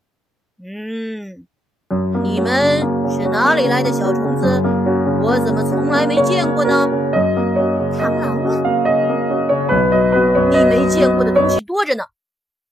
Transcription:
1.91 4.41 F#2 soft
2.15 2.50 A#3 soft
2.37 2.57 C#4 soft
2.37 2.57 F#4 soft
2.60 2.95 C#3 soft
2.82 3.16 A#3 soft
3.04 3.37 C#3 soft
3.25 3.43 C#4 soft
3.25 3.43 F#4 soft
3.45 3.77 A#3 soft
3.64 3.97 C#3 soft
3.85 4.17 A#3 soft
4.04 4.23 C#4 soft
4.04 4.23 F#4 soft
4.25 4.57 C#3 soft
4.43 7.09 F#2 soft
4.64 4.98 A#3 soft
4.86 5.04 C#4 soft
4.86 5.05 F#4 soft
5.06 5.40 C#3 soft
5.28 5.63 A#3 soft
5.49 5.85 C#3 soft
5.71 5.92 C#4 soft
5.71 5.92 F#4 soft
5.95 6.32 A#3 soft
6.17 6.57 C#3 soft
6.17 6.66 C#5 medium
6.43 6.82 A#3 soft
6.64 6.89 C#4 soft
6.64 6.89 F#4 soft
6.64 7.13 A#4 soft
6.92 7.14 C#3 soft
7.13 9.70 F#2 soft
7.13 7.58 D#5 medium
7.37 7.72 A#3 soft
7.56 7.78 C#4 soft
7.56 7.79 F#4 soft
7.56 8.01 C#5 soft
7.80 8.15 C#3 soft
8.00 8.36 A#3 soft
8.00 8.65 D#5 medium
8.24 8.58 C#3 soft
8.44 8.64 C#4 soft
8.44 8.64 F#4 soft
8.65 9.00 A#3 soft
8.65 8.87 F5 medium
8.85 9.22 C#3 soft
8.85 9.50 D#5 medium
9.09 9.43 A#3 soft
9.30 9.49 C#4 soft
9.30 9.50 F#4 soft
9.49 9.73 C#3 soft
9.49 9.72 C#5 medium
9.69 11.59 B1 soft
9.69 9.92 B4 medium
9.92 10.27 F#3 soft
9.92 10.14 D#5 medium
10.12 10.33 B3 soft
10.12 10.34 F#4 soft
10.12 10.34 B4 medium
10.35 10.68 F#2 soft
10.35 10.55 C#5 medium
10.54 10.88 F#3 soft
10.54 11.36 D#5 medium
10.77 11.09 F#2 soft
10.97 11.15 B3 soft
10.97 11.15 F#4 soft
11.17 11.49 F#3 soft
11.36 11.59 F#2 soft
11.36 11.59 C#5 medium

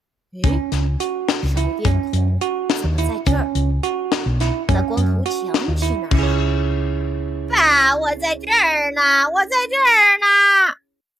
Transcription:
0.44 0.55 C#2 medium
0.44 0.86 C#4 medium
0.44 kick loud
0.44 closed hi-hat medium
0.72 0.95 C#2 medium
0.72 snare soft
0.72 closed hi-hat medium
1.00 1.42 F#4 medium
1.00 closed hi-hat medium
1.29 snare loud
1.29 closed hi-hat medium
1.43 1.66 C#2 medium
1.57 1.78 E4 medium
1.57 closed hi-hat medium
1.85 1.96 F#2 medium
1.85 2.27 C#4 medium
1.85 kick loud
1.85 closed hi-hat medium
2.13 2.36 F#2 medium
2.13 closed hi-hat medium
2.41 2.83 F#4 medium
2.41 closed hi-hat medium
2.70 snare loud
2.70 closed hi-hat medium
2.84 3.07 D#2 medium
2.98 3.19 E4 medium
2.98 closed hi-hat medium
3.26 3.38 C#2 medium
3.26 3.69 C#4 medium
3.26 kick loud
3.26 closed hi-hat medium
3.55 3.78 C#2 medium
3.55 closed hi-hat medium
3.83 4.26 F#4 medium
3.83 closed hi-hat medium
4.12 snare loud
4.12 closed hi-hat medium
4.26 4.49 B1 medium
4.40 4.62 E4 medium
4.40 snare soft
4.40 closed hi-hat medium
4.69 4.80 F#2 medium
4.69 5.11 C#4 medium
4.69 kick loud
4.69 closed hi-hat medium
4.97 5.20 F#2 medium
4.97 closed hi-hat medium
5.26 5.68 F#4 medium
5.26 closed hi-hat medium
5.54 snare loud
5.54 closed hi-hat medium
5.68 5.91 D#2 medium
5.82 6.04 E4 medium
5.82 closed hi-hat medium
6.11 9.98 C#2 medium
6.11 9.97 C#4 medium
6.11 10.01 E4 medium
6.11 kick loud
6.11 crash medium
6.19 10.05 G#4 medium
6.19 10.09 C#5 medium

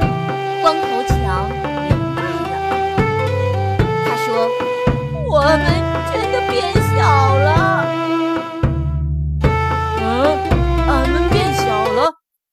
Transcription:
0.01 0.27 E3 medium
0.01 1.96 G4 medium
0.01 1.66 G4 medium
0.01 frame drum medium
0.01 darbuka dum medium
0.29 darbuka tek medium
0.29 frame drum medium
0.83 darbuka tek medium
0.83 frame drum medium
1.10 1.87 D2 medium
1.10 frame drum medium
1.10 darbuka dum medium
1.37 darbuka tek soft
1.51 darbuka ka medium
1.64 1.93 D4 medium
1.64 darbuka tek medium
1.77 darbuka ka medium
1.90 2.94 E2 medium
1.90 2.17 E4 medium
1.90 2.47 E4 medium
1.90 frame drum medium
1.90 darbuka dum medium
2.17 2.45 F4 medium
2.17 darbuka tek medium
2.17 frame drum medium
2.45 2.71 G4 medium
2.45 3.01 G4 medium
2.71 2.99 G4 medium
2.71 darbuka tek medium
2.71 frame drum medium
2.98 3.75 G2 medium
2.98 3.19 A4 medium
2.98 3.29 A4 medium
2.98 frame drum medium
2.98 darbuka dum medium
3.19 3.26 C5 medium
3.27 3.79 B4 medium
3.27 3.55 B4 medium
3.54 3.80 G4 medium
3.79 4.04 E3 medium
3.79 4.05 A4 medium
3.79 4.38 A4 medium
3.79 frame drum medium
3.79 darbuka dum medium
4.06 4.31 A4 medium
4.06 darbuka tek medium
4.06 frame drum medium
4.33 5.10 B4 medium
4.33 5.16 B4 medium
4.60 darbuka tek medium
4.60 frame drum medium
4.87 5.64 D2 medium
4.87 frame drum medium
4.87 darbuka dum medium
5.41 5.60 D4 medium
5.41 5.70 D4 medium
5.61 5.68 F4 medium
5.68 6.72 E2 medium
5.68 6.18 E4 medium
5.68 6.16 E4 medium
5.68 darbuka dum medium
5.68 frame drum medium
5.95 darbuka tek medium
5.95 frame drum medium
6.15 6.23 A4 medium
6.22 6.75 G4 medium
6.22 6.49 G4 medium
6.49 6.76 G4 medium
6.49 darbuka tek medium
6.49 frame drum medium
6.75 7.52 G2 medium
6.75 7.31 A4 medium
6.75 7.50 A4 medium
6.75 frame drum medium
6.75 darbuka dum medium
7.29 7.58 G4 medium
7.50 7.57 F4 soft
7.56 7.81 E3 medium
7.56 8.91 E4 medium
7.56 8.87 E4 medium
7.56 frame drum medium
7.56 darbuka dum medium
7.83 darbuka tek soft
7.83 frame drum medium
8.10 darbuka ka soft
8.36 darbuka tek medium
8.36 frame drum medium
8.63 9.40 D2 medium
8.63 frame drum medium
8.63 darbuka dum medium
9.44 10.47 E2 medium
9.44 10.00 A4 medium
9.44 9.97 A4 medium
9.44 frame drum medium
9.44 darbuka dum medium
9.71 darbuka tek medium
9.71 frame drum medium
9.97 10.24 G4 medium
10.24 10.54 G4 medium
10.24 10.44 G4 medium
10.24 darbuka tek medium
10.24 frame drum medium
10.45 10.50 E4 medium
10.51 11.28 B1 medium
10.51 10.77 F4 medium
10.51 10.80 F4 medium
10.51 darbuka dum medium
10.51 frame drum medium
10.78 11.04 E4 medium
10.78 11.07 E4 medium
11.05 11.32 F4 medium
11.05 11.31 F4 medium
11.31 12.06 E2 medium
11.31 11.87 G4 medium
11.31 11.39 G4 medium
11.31 darbuka dum medium
11.31 frame drum medium
11.40 11.46 A4 medium
11.47 11.85 G4 medium
11.58 darbuka tek medium
11.58 frame drum medium
11.85 12.06 B4 medium
11.85 12.06 B4 loud

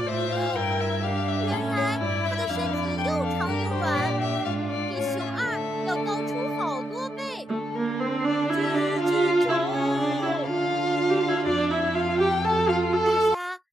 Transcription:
0.00 0.57 F4 medium
0.06 0.54 A2 medium
0.06 0.57 C5 medium
0.06 0.33 E5 medium
0.32 0.57 F5 medium
0.55 1.54 G2 medium
0.55 1.05 E4 medium
0.55 1.03 A#4 medium
0.55 0.82 G5 medium
0.80 1.05 E5 medium
1.03 1.53 D4 medium
1.03 1.54 G4 medium
1.03 1.30 F5 medium
1.28 1.51 E5 medium
1.51 2.03 A2 medium
1.51 2.02 C#4 medium
1.51 2.97 E4 medium
1.51 1.59 A4 medium
1.76 1.84 C#5 medium
2.01 2.49 G2 medium
2.01 2.51 E4 medium
2.01 2.26 D5 medium
2.25 2.50 E5 medium
2.49 3.48 F2 medium
2.49 2.97 D4 soft
2.49 2.75 F5 medium
2.73 2.97 D5 medium
2.97 3.46 D4 medium
2.97 3.48 A4 medium
2.97 3.06 G5 medium
3.22 3.46 F5 medium
3.46 3.96 G2 medium
3.46 4.96 D4 medium
3.46 4.46 G4 medium
3.46 3.71 A#4 medium
3.72 3.97 C5 medium
3.95 4.44 A#2 medium
3.95 4.20 D5 medium
4.21 4.44 E5 medium
4.44 4.93 G#2 medium
4.44 5.45 F4 medium
4.44 4.53 F5 medium
4.70 4.94 D5 medium
4.94 5.46 A2 medium
4.94 5.45 C#4 medium
4.94 5.19 C#5 medium
5.20 5.28 E5 medium
5.45 7.29 D3 medium
5.45 7.25 A3 soft
5.45 7.20 A4 medium
5.45 5.97 E5 medium
5.96 7.24 D5 medium
7.49 9.44 D3 medium
7.49 7.57 A3 medium
7.49 11.41 A4 medium
7.49 7.76 A4 medium
7.75 8.01 A#3 medium
7.75 8.02 A#4 medium
8.00 8.26 C4 medium
8.00 8.24 C5 medium
8.24 8.51 D4 medium
8.24 8.49 D5 medium
8.49 8.75 E4 medium
8.49 8.77 E5 medium
8.74 8.98 D4 medium
8.74 8.99 D5 medium
8.99 9.47 F4 medium
8.99 9.51 F5 medium
9.48 10.49 C#3 medium
9.48 9.56 E4 medium
9.48 9.76 E5 medium
9.73 9.97 C#4 medium
9.73 9.99 C#5 medium
9.98 10.21 D4 medium
9.98 10.24 D5 medium
10.22 10.30 E4 medium
10.22 10.45 E5 medium
10.46 11.47 D3 medium
10.46 11.11 F4 medium
10.46 11.43 F5 medium
11.10 11.20 G4 medium
11.19 11.29 F4 medium
11.28 11.38 E4 medium
11.37 11.47 F4 medium
11.46 13.35 F2 medium
11.46 11.72 D4 medium
11.46 13.35 A4 medium
11.46 11.69 D5 medium
11.70 11.95 E4 medium
11.70 11.96 E5 medium
11.94 12.19 F4 medium
11.94 12.19 F5 medium
12.19 12.27 G4 medium
12.19 12.46 G5 medium
12.43 12.70 A4 medium
12.43 12.68 A5 medium
12.68 12.94 F4 medium
12.68 12.77 F5 medium
12.93 13.35 A4 loud
12.93 13.35 A5 medium

